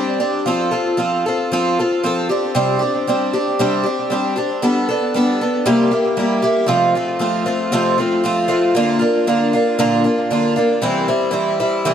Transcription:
0.00 0.18 G3 medium
0.00 0.19 C4 medium
0.00 0.19 D4 medium
0.00 0.19 G4 medium
0.20 0.46 C4 medium
0.20 0.46 D4 medium
0.20 0.46 G4 medium
0.46 0.72 F3 medium
0.46 0.72 C4 medium
0.46 0.71 F4 medium
0.46 0.70 A4 medium
0.71 0.97 C4 soft
0.71 0.98 F4 medium
0.71 0.98 A4 medium
0.97 1.24 F3 medium
0.97 1.25 C4 medium
0.97 1.25 F4 medium
0.97 1.25 A4 medium
1.26 1.52 C4 soft
1.26 1.52 F4 medium
1.26 1.52 A4 medium
1.52 1.77 F3 medium
1.52 1.78 C4 medium
1.52 1.78 F4 medium
1.52 1.78 A4 medium
1.79 2.03 C4 soft
1.79 2.04 F4 medium
1.79 2.04 A4 soft
2.03 2.29 F3 medium
2.03 2.30 C4 medium
2.03 2.30 F4 medium
2.03 2.29 A4 medium
2.29 2.55 C4 medium
2.29 2.55 D4 medium
2.29 2.55 G4 medium
2.55 2.81 C3 medium
2.55 2.81 G3 medium
2.55 2.81 C4 medium
2.55 2.79 D4 medium
2.55 2.78 G4 medium
2.79 3.08 C4 soft
2.79 3.07 D4 medium
2.79 3.06 G4 medium
3.07 3.33 G3 medium
3.07 3.34 C4 medium
3.07 3.33 D4 medium
3.07 3.32 G4 medium
3.33 3.59 C4 soft
3.33 3.59 D4 medium
3.33 3.59 G4 medium
3.59 3.85 C3 medium
3.59 3.85 G3 medium
3.59 3.85 C4 medium
3.59 3.85 D4 medium
3.59 3.82 G4 medium
3.84 4.10 C4 medium
3.84 4.10 D4 soft
3.84 4.10 G4 medium
4.10 4.36 G3 medium
4.10 4.37 C4 medium
4.10 4.36 D4 medium
4.10 4.35 G4 medium
4.36 4.62 C4 soft
4.36 4.62 D4 medium
4.36 4.62 G4 medium
4.62 4.88 G3 medium
4.62 4.89 B3 medium
4.62 4.89 D4 medium
4.62 4.87 A4 medium
4.89 5.15 B3 soft
4.89 5.14 D4 soft
4.89 5.14 A4 medium
5.14 5.40 G3 medium
5.14 5.41 B3 medium
5.14 5.41 D4 medium
5.14 5.40 A4 medium
5.41 5.66 B3 soft
5.41 5.66 D4 medium
5.41 5.66 A4 medium
5.66 5.92 C3 medium
5.66 5.92 G3 medium
5.66 5.92 A#3 medium
5.66 5.92 E4 loud
5.66 5.90 G4 medium
5.91 6.16 A#3 soft
5.91 6.18 E4 soft
5.91 6.17 G4 medium
6.17 6.43 G3 medium
6.17 6.43 A#3 medium
6.17 6.43 E4 medium
6.17 6.41 G4 medium
6.42 6.67 A#3 soft
6.42 6.68 E4 medium
6.42 6.68 G4 medium
6.66 6.94 F2 medium
6.66 6.94 C3 medium
6.66 6.95 F3 medium
6.66 6.94 A3 medium
6.66 6.95 C4 medium
6.66 6.94 F4 medium
6.95 7.18 F3 soft
6.95 7.19 A3 medium
6.95 7.20 C4 medium
6.95 7.20 F4 medium
7.19 7.46 F3 medium
7.19 7.46 A3 medium
7.19 7.45 C4 medium
7.19 7.44 F4 medium
7.46 7.71 F3 medium
7.46 7.72 A3 medium
7.46 7.72 C4 medium
7.46 7.72 F4 medium
7.72 7.98 F2 medium
7.72 7.98 C3 medium
7.72 7.98 F3 medium
7.72 7.98 A3 medium
7.72 7.98 C4 medium
7.72 7.97 F4 medium
7.98 8.22 F3 soft
7.98 8.24 A3 soft
7.98 8.24 C4 medium
7.98 8.24 F4 medium
8.24 8.50 F3 medium
8.24 8.48 A3 medium
8.24 8.47 C4 medium
8.24 8.47 F4 medium
8.48 8.76 F3 medium
8.48 8.75 A3 medium
8.48 8.75 C4 medium
8.48 8.75 F4 medium
8.75 9.01 A#2 medium
8.75 9.02 D3 medium
8.75 9.00 A#3 medium
8.75 9.00 D4 medium
8.75 8.98 F4 medium
8.99 9.26 A#3 medium
8.99 9.26 D4 medium
8.99 9.26 F4 medium
9.27 9.53 D3 medium
9.27 9.53 A#3 medium
9.27 9.53 D4 medium
9.27 9.52 F4 medium
9.53 9.78 A#3 soft
9.53 9.78 D4 medium
9.53 9.78 F4 medium
9.79 10.05 A#2 medium
9.79 10.05 D3 loud
9.79 10.05 A#3 loud
9.79 10.04 D4 loud
9.79 10.03 F4 loud
10.04 10.30 A#3 soft
10.04 10.31 D4 medium
10.04 10.31 F4 medium
10.31 10.57 D3 medium
10.31 10.57 A#3 medium
10.31 10.56 D4 medium
10.31 10.55 F4 medium
10.56 10.83 A#3 medium
10.56 10.83 D4 medium
10.56 10.83 F4 medium
10.82 11.08 C3 medium
10.82 11.09 E3 medium
10.82 11.08 G3 medium
10.82 11.08 C4 medium
10.82 11.07 E4 medium
11.08 11.30 G3 medium
11.08 11.31 C4 medium
11.08 11.32 E4 medium
11.31 11.59 E3 medium
11.31 11.59 G3 medium
11.31 11.59 C4 medium
11.31 11.59 E4 medium
11.60 11.85 G3 medium
11.60 11.85 C4 medium
11.60 11.86 E4 medium
11.85 11.94 C3 medium
11.85 11.94 E3 loud
11.85 11.94 G3 medium
11.85 11.94 C4 medium
11.85 11.94 E4 medium

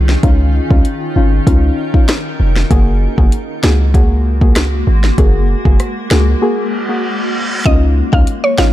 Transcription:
0.00 0.16 C2 medium
0.00 2.67 D#3 medium
0.00 2.67 C#4 medium
0.00 2.67 D#4 medium
0.00 2.67 F4 medium
0.00 0.21 G#4 medium
0.09 snare medium
0.23 0.60 C#2 loud
0.23 0.67 C#4 loud
0.23 0.67 D#4 medium
0.23 0.67 F4 loud
0.23 2.68 A#4 medium
0.23 kick loud
0.23 closed hi-hat medium
0.70 0.82 C#2 medium
0.70 0.83 C#4 medium
0.70 0.83 D#4 medium
0.70 0.83 F4 medium
0.70 kick loud
0.85 closed hi-hat medium
1.16 1.40 G#1 medium
1.16 1.30 C#4 medium
1.16 1.30 D#4 medium
1.16 1.30 F4 medium
1.47 1.71 C#2 loud
1.47 1.90 C#4 loud
1.47 1.90 D#4 medium
1.47 1.91 F4 loud
1.47 kick medium
1.47 closed hi-hat medium
1.94 2.06 C#4 medium
1.94 2.06 D#4 medium
1.94 2.07 F4 medium
1.94 kick medium
2.08 cross-stick medium
2.08 snare loud
2.08 closed hi-hat medium
2.40 2.64 F1 medium
2.56 snare medium
2.70 3.08 F#1 loud
2.70 7.62 G#3 medium
2.70 3.14 A#3 medium
2.70 7.62 A#3 medium
2.70 3.14 F#4 medium
2.70 7.62 F#4 medium
2.70 3.14 G#4 loud
2.70 kick loud
2.70 closed hi-hat medium
3.18 3.29 F#1 medium
3.18 3.30 A#3 medium
3.18 3.30 F#4 medium
3.18 3.30 G#4 medium
3.18 kick loud
3.32 closed hi-hat medium
3.63 4.83 C#2 medium
3.63 3.77 A#3 medium
3.63 3.77 F#4 medium
3.63 3.77 G#4 medium
3.63 snare loud
3.94 4.38 A#3 medium
3.94 4.38 F#4 medium
3.94 4.38 G#4 loud
3.94 kick medium
3.94 closed hi-hat medium
4.41 4.54 A#3 medium
4.41 4.54 F#4 medium
4.41 4.54 G#4 medium
4.41 kick loud
4.56 cross-stick loud
4.56 snare loud
4.56 closed hi-hat medium
4.87 5.11 G#1 loud
5.04 snare medium
5.18 5.55 F#1 loud
5.18 5.61 A#3 medium
5.18 5.61 F#4 medium
5.18 5.62 G#4 loud
5.18 kick loud
5.18 closed hi-hat medium
5.65 5.77 F#1 medium
5.65 5.77 A#3 medium
5.65 5.77 F#4 medium
5.65 5.78 G#4 medium
5.65 kick loud
5.80 cross-stick medium
5.80 closed hi-hat medium
6.11 6.35 C#2 medium
6.11 6.24 A#3 medium
6.11 6.25 F#4 medium
6.11 6.25 G#4 medium
6.11 snare loud
6.42 6.85 A#3 medium
6.42 6.85 F#4 medium
6.42 6.85 G#4 loud
6.42 reverse cymbal medium
6.89 7.01 A#3 medium
6.89 7.01 F#4 medium
6.89 7.01 G#4 medium
7.65 8.02 C#2 loud
7.65 8.73 D#3 medium
7.65 8.09 C#4 loud
7.65 8.73 C#4 medium
7.65 8.73 D#4 medium
7.65 8.09 D#4 medium
7.65 8.73 F4 medium
7.65 8.09 F4 loud
7.65 8.73 G#4 medium
7.65 7.80 D#5 loud
7.65 kick loud
7.65 closed hi-hat medium
8.13 8.24 C#2 medium
8.13 8.25 C#4 medium
8.13 8.25 D#4 medium
8.13 8.25 F4 medium
8.13 8.26 F5 medium
8.13 kick loud
8.27 closed hi-hat medium
8.44 8.57 C#5 medium
8.58 8.73 G#1 medium
8.58 8.72 C#4 medium
8.58 8.72 D#4 medium
8.58 8.72 F4 medium
8.58 8.73 F5 medium
8.58 snare loud

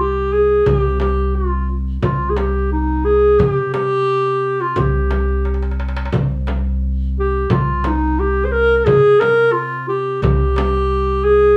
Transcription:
0.00 0.63 C2 medium
0.00 0.34 G4 medium
0.32 0.69 G#4 medium
0.66 1.99 C2 medium
0.66 1.00 G4 medium
0.66 frame drum medium
0.66 darbuka dum medium
1.00 1.36 G4 medium
1.00 darbuka tek medium
1.00 frame drum medium
1.35 1.69 F4 medium
1.35 darbuka ka soft
1.52 darbuka ka soft
1.69 darbuka ka soft
2.02 3.36 C2 medium
2.02 2.32 F4 medium
2.02 frame drum medium
2.02 darbuka dum medium
2.30 2.38 G#4 medium
2.37 2.71 G4 medium
2.37 darbuka tek medium
2.37 frame drum medium
2.55 darbuka ka soft
2.72 3.07 D#4 medium
2.72 darbuka ka soft
3.05 3.41 G#4 medium
3.39 4.72 C3 medium
3.39 3.73 G4 medium
3.39 darbuka dum medium
3.39 frame drum medium
3.73 4.62 G4 loud
3.73 darbuka tek medium
3.73 frame drum medium
4.26 darbuka ka soft
4.43 darbuka ka soft
4.61 4.79 F4 medium
4.61 darbuka ka soft
4.76 6.09 C2 medium
4.76 5.80 G4 medium
4.76 frame drum medium
4.76 darbuka dum medium
4.96 darbuka ka soft
5.11 darbuka tek medium
5.11 frame drum medium
5.29 darbuka ka soft
5.45 darbuka tek soft
5.54 darbuka ka medium
5.62 darbuka tek medium
5.71 darbuka ka medium
5.80 darbuka tek medium
5.89 darbuka ka medium
5.97 darbuka tek medium
6.05 darbuka ka medium
6.13 7.46 C2 loud
6.13 frame drum medium
6.13 darbuka dum medium
6.47 darbuka tek medium
6.47 frame drum medium
6.82 darbuka ka soft
7.17 7.53 G4 medium
7.17 darbuka ka soft
7.50 8.83 C2 medium
7.50 7.88 F4 medium
7.50 frame drum medium
7.50 darbuka dum medium
7.68 darbuka ka soft
7.84 8.21 D#4 medium
7.84 darbuka tek medium
7.84 frame drum medium
8.02 darbuka ka soft
8.19 8.46 G4 medium
8.19 darbuka ka soft
8.45 8.53 C5 medium
8.52 8.78 A#4 loud
8.78 8.86 A#4 medium
8.85 10.19 C3 medium
8.85 9.21 G#4 loud
8.85 frame drum medium
8.85 darbuka dum medium
9.20 9.54 A#4 loud
9.20 darbuka tek medium
9.20 frame drum medium
9.52 9.88 F4 medium
9.52 darbuka ka soft
9.73 darbuka ka soft
9.88 10.21 G4 medium
9.88 darbuka ka soft
10.22 11.55 C2 medium
10.22 11.26 G4 medium
10.22 darbuka dum medium
10.22 frame drum medium
10.39 darbuka ka soft
10.56 darbuka tek medium
10.56 frame drum medium
10.90 darbuka ka soft
11.24 11.56 G#4 medium

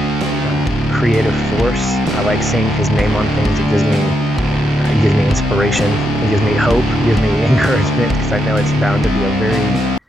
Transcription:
0.00 0.63 D2 medium
0.00 0.65 D3 medium
0.00 0.65 A3 medium
0.00 0.65 D4 medium
0.20 snare loud
0.20 crash medium
0.65 1.56 D1 loud
0.65 1.57 D2 medium
0.65 1.58 A2 loud
0.65 1.58 D3 loud
0.65 kick loud
1.13 crash medium
1.59 2.03 C2 medium
1.59 2.04 C3 medium
1.59 2.04 G3 medium
1.59 2.05 C4 loud
1.59 kick loud
2.05 2.95 D1 medium
2.05 2.96 D2 medium
2.05 2.97 A2 medium
2.05 2.98 D3 loud
2.05 snare loud
2.05 crash medium
2.98 3.42 D1 loud
2.98 3.43 D2 loud
2.98 3.43 A2 loud
2.98 3.42 D3 loud
2.98 kick loud
2.98 crash medium
3.43 4.34 D2 medium
3.43 4.36 D3 medium
3.43 4.37 A3 medium
3.43 4.37 D4 loud
3.43 kick loud
3.92 snare loud
3.92 crash medium
4.37 5.27 D1 loud
4.37 5.29 D2 medium
4.37 5.30 A2 loud
4.37 5.30 D3 loud
4.37 kick loud
4.85 crash medium
5.30 5.74 C2 medium
5.30 5.76 C3 medium
5.30 5.76 G3 loud
5.30 5.76 C4 loud
5.30 kick loud
5.76 6.67 D1 loud
5.76 6.68 D2 loud
5.76 6.68 A2 medium
5.76 6.69 D3 loud
5.76 snare loud
5.76 crash medium
6.69 7.14 D1 loud
6.69 7.15 D2 loud
6.69 7.15 A2 loud
6.69 7.15 D3 loud
6.69 kick loud
6.69 crash medium
7.17 8.07 D2 medium
7.17 8.09 D3 medium
7.17 8.09 A3 loud
7.17 8.10 D4 loud
7.17 kick loud
7.63 snare loud
7.63 crash medium
8.10 9.00 D1 loud
8.10 9.02 D2 medium
8.10 9.02 A2 medium
8.10 9.03 D3 loud
8.10 kick loud
8.57 crash medium
9.03 9.47 C2 medium
9.03 9.48 C3 medium
9.03 9.49 G3 medium
9.03 9.49 C4 loud
9.03 kick loud
9.49 9.98 C2 medium
9.49 9.98 C3 medium
9.49 9.98 G3 medium
9.49 9.98 C4 loud
9.49 snare medium
9.75 snare medium

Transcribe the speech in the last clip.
um, creative force. I like seeing his name on things. It gives me uh, it gives me inspiration. It gives me hope. It gives me encouragement because I know it's bound to be a very